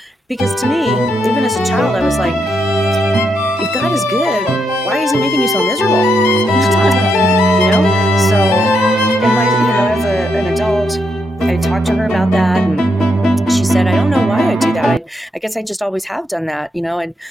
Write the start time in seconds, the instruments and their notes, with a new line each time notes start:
0.39 cello G2, violin G4 G5, viola B4
0.62 cello A2, violin A4 A5
0.85 cello B2, violin B4 B5
0.97 cello B2, violin B4 B5
1.08 cello A2, violin A4 A5, viola A4
1.55 cello F#2, violin F#4 F#5
1.77 cello B2, violin B3 B4, viola E5
2.00 cello D2, violin D4 D5
2.23 cello E2, violin E4 E5
2.46 cello G2, violin G4 G5
3.14 cello A2, violin C6
3.36 violin D6
3.58 violin E4 E6
3.70 violin E6
3.80 cello B2, viola D5, violin D6
4.24 violin G#4 B5
4.46 cello C3, viola C5, violin E5
4.69 violin G5
4.91 violin A4 A5
5.14 cello C3, viola A4, violin C6
5.36 viola G4
5.58 viola A4, violin A4
5.80 cello A2, viola F#4, violin B4 A5
6.03 violin B5
6.25 violin C6
6.37 violin C6
6.47 cello G2, viola G4, violin E5 B5
6.92 violin G5
7.15 cello F#2, viola A4, violin D#5 A5
7.38 violin B5
7.60 violin C6
7.72 violin C6
7.83 cello G2, viola G4, violin E5 B5
8.29 violin G5
8.51 cello A2, violin C5 A5, viola C5
8.75 violin B5
8.98 violin C6
9.10 violin C6
9.21 cello B2, violin A4 B5, viola B4
9.69 violin D#5
9.94 cello E2, viola G4, violin G4 E5
11.40 cello E2, viola B3, violin G4 E5
11.63 viola B3, violin G4 E5
11.85 viola B3, violin G4 E5
12.09 cello F#2, viola A3, violin F#4 D#5
12.31 viola A3, violin F#4 D#5
12.55 viola A3, violin F#4 D#5
12.77 cello G2, viola B3, violin E4 E5
13.00 viola B3, violin E4 E5
13.23 viola B3, violin E4 E5
13.46 cello G2, viola B3, violin E4 E5
13.69 viola B3, violin E4 E5
13.92 viola B3, violin E4 E5
14.15 cello A2, viola C4, violin E4 E5
14.37 viola C4, violin E4 E5
14.60 viola C4, violin E4 E5
14.83 cello B2, viola D4, violin G#4 D5